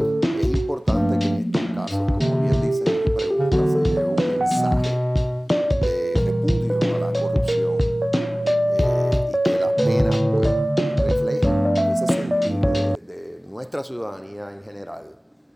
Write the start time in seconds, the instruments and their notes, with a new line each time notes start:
Already playing: bass clarinet A2, tine electric piano D3 A3 C#4
0.01 tine electric piano A4
0.23 tine electric piano E4, snare, closed hi-hat
0.43 tine electric piano F#4, kick, closed hi-hat
0.54 kick, closed hi-hat
0.87 bass clarinet G2, tine electric piano F3 A3 A#3, kick, closed hi-hat
1.21 closed hi-hat
1.54 snare, closed hi-hat
1.74 bass clarinet G2
1.86 bass clarinet G2, closed hi-hat
2.08 kick
2.19 bass clarinet C3, tine electric piano D3 E3 A#3, closed hi-hat
2.52 tine electric piano G4, kick, closed hi-hat
2.86 tine electric piano A4, snare, closed hi-hat
3.07 kick
3.19 closed hi-hat
3.31 tine electric piano G4
3.39 bass clarinet C#3
3.51 bass clarinet D3, tine electric piano E3 F#3 B3 F#4, kick, closed hi-hat
3.75 tine electric piano A4
3.85 kick, closed hi-hat
3.97 tine electric piano C#5
4.17 tine electric piano B4, snare, closed hi-hat
4.38 bass clarinet B2, tine electric piano F#5
4.50 bass clarinet B2, tine electric piano E3 F#3 B3, closed hi-hat
4.72 kick
4.84 closed hi-hat
5.16 kick, closed hi-hat
5.49 tine electric piano D5, snare, closed hi-hat
5.70 tine electric piano C#5, kick, closed hi-hat
5.82 tine electric piano B4, kick, closed hi-hat
6.15 tine electric piano A#2 E3 G3 A#4, kick, closed hi-hat
6.48 kick, closed hi-hat
6.70 tine electric piano B4
6.81 snare, closed hi-hat
7.15 tine electric piano C#5, closed hi-hat
7.36 kick
7.48 tine electric piano A#4, closed hi-hat
7.80 kick, closed hi-hat
8.02 tine electric piano C#5
8.13 snare, closed hi-hat
8.46 tine electric piano D5, closed hi-hat
8.79 bass clarinet B2, kick, closed hi-hat
9.12 kick, closed hi-hat
9.34 tine electric piano C#5
9.45 snare, closed hi-hat
9.66 bass clarinet A2
9.77 bass clarinet A2, tine electric piano C#3 D3 A3 B4, closed hi-hat
10.00 kick
10.12 closed hi-hat
10.33 tine electric piano A4
10.43 tine electric piano D5, kick, closed hi-hat
10.77 snare, closed hi-hat
10.97 tine electric piano C#5, kick, closed hi-hat
11.09 tine electric piano B4, kick, closed hi-hat
11.43 bass clarinet G2, tine electric piano F3 A3 B3 C#5, kick, closed hi-hat
11.65 tine electric piano D5
11.76 tine electric piano E5, closed hi-hat
12.09 tine electric piano C#5, snare, closed hi-hat
12.29 bass clarinet G2, tine electric piano D5
12.41 bass clarinet G2, closed hi-hat
12.63 tine electric piano C#5, kick
12.75 closed hi-hat